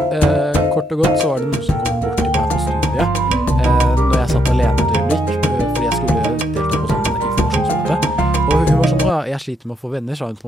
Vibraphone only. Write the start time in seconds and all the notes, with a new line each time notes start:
0.22 C5 E5 F5
0.55 C5 D#5 F5
1.04 C5 D#5 F5
1.70 G5
1.86 F5
2.02 F#5
2.20 G5
2.35 A5
2.52 G#5
2.68 A5
2.84 A#5
3.00 C6
3.17 B5
3.32 C6
3.49 A5
3.65 B5
3.82 A#5
3.97 D6
4.46 A5
4.78 A#5
4.94 F5
5.11 G#5
5.44 G#5
5.77 A#5
5.92 F5
6.08 G#5
6.57 D6
6.73 C6
6.90 A5
7.07 A#5
7.22 C6
7.38 A5
7.55 G5
7.71 G#5
7.87 A5
8.04 A#5
8.20 C6
8.36 B5
8.51 G#5
8.68 F5
8.84 C#5
9.00 D#5